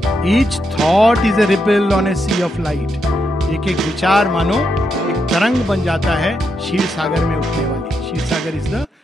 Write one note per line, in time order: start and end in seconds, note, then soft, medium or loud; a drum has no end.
0.03 1.17 E1 loud
0.03 0.76 G3 medium
0.03 0.76 B3 medium
0.03 0.76 D4 medium
0.03 0.76 E4 medium
0.03 0.77 G4 medium
0.03 kick loud
0.03 closed hi-hat medium
0.40 kick medium
0.40 closed hi-hat medium
0.64 closed hi-hat soft
0.78 snare loud
0.78 closed hi-hat medium
1.01 1.12 G3 medium
1.01 1.13 B3 medium
1.01 1.13 D4 medium
1.01 1.13 E4 medium
1.01 1.13 G4 medium
1.15 1.78 A1 medium
1.15 2.38 A3 medium
1.15 2.38 B3 medium
1.15 2.38 C#4 medium
1.15 2.38 E4 medium
1.15 2.39 G4 medium
1.15 kick loud
1.15 closed hi-hat medium
1.41 snare soft
1.52 closed hi-hat medium
1.56 muted nylon-string guitar stroke soft
1.90 2.08 E3 medium
1.90 2.09 B3 medium
1.90 muted fingered electric bass stroke soft
1.90 kick medium
1.90 closed hi-hat medium
1.94 2.09 C#4 medium
1.94 2.09 G4 medium
2.16 2.27 C#2 medium
2.28 snare loud
2.28 closed hi-hat medium
2.53 2.64 A1 medium
2.65 2.97 C#2 medium
2.65 closed hi-hat medium
2.89 closed hi-hat soft
3.03 4.36 D2 loud
3.03 3.76 A3 medium
3.03 3.76 C4 medium
3.03 3.76 E4 medium
3.03 3.77 F4 medium
3.03 3.77 G4 medium
3.03 kick loud
3.03 closed hi-hat medium
3.41 kick medium
3.41 closed hi-hat medium
3.66 snare soft
3.77 snare loud
3.77 closed hi-hat medium
4.02 4.13 A3 medium
4.02 4.13 C4 medium
4.02 4.13 E4 medium
4.02 4.13 F4 medium
4.02 4.14 A4 medium
4.16 4.52 A3 medium
4.16 4.54 C4 medium
4.16 4.54 E4 medium
4.16 4.53 F4 medium
4.16 4.54 G4 medium
4.16 closed hi-hat medium
4.40 kick medium
4.40 closed hi-hat soft
4.52 4.85 G1 medium
4.52 5.75 A3 medium
4.52 5.76 B3 medium
4.52 5.76 D4 medium
4.52 5.76 F4 medium
4.52 5.76 G4 medium
4.52 closed hi-hat medium
4.56 muted nylon-string guitar stroke soft
4.77 kick medium
4.91 5.17 F3 medium
4.91 5.17 B3 medium
4.91 5.17 D4 medium
4.91 muted fingered electric bass stroke soft
4.91 closed hi-hat medium
4.95 5.18 A4 medium
5.14 5.27 B1 medium
5.14 closed hi-hat soft
5.28 snare loud
5.28 closed hi-hat medium
5.53 5.64 G1 medium
5.53 snare soft
5.65 6.05 F1 medium
5.65 open hi-hat soft
5.88 closed hi-hat soft
6.02 7.13 E1 loud
6.02 6.75 G3 medium
6.02 6.76 B3 medium
6.02 6.76 D4 medium
6.02 6.76 E4 medium
6.02 6.76 G4 medium
6.02 kick loud
6.02 closed hi-hat medium
6.40 kick medium
6.40 closed hi-hat medium
6.64 closed hi-hat soft
6.78 snare loud
6.78 closed hi-hat medium
7.01 7.12 G3 medium
7.01 7.13 B3 medium
7.01 7.13 D4 medium
7.01 7.13 E4 medium
7.01 7.13 A4 medium
7.15 7.78 A1 medium
7.15 8.38 A3 medium
7.15 8.38 B3 medium
7.15 7.24 C4 medium
7.15 8.38 E4 medium
7.15 8.39 G4 medium
7.15 kick loud
7.15 closed hi-hat medium
7.23 8.41 C#4 medium
7.42 snare soft
7.53 7.71 E3 medium
7.53 7.71 B3 medium
7.53 7.72 C#4 medium
7.53 7.71 G4 medium
7.53 closed hi-hat medium
7.91 muted fingered electric bass stroke soft
7.91 kick medium
7.91 closed hi-hat medium
8.15 8.27 B1 medium
8.15 snare soft
8.15 closed hi-hat soft
8.29 snare loud
8.29 closed hi-hat medium
8.54 8.65 G1 medium
8.66 8.85 C#2 medium
8.66 kick medium
8.66 open hi-hat soft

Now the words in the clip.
Each thought is a ripple on a sea of light एक एक विचार मानो एक तरंग बन जाता है क्षीर सागर में उठने वाली। Kshir Sagar is the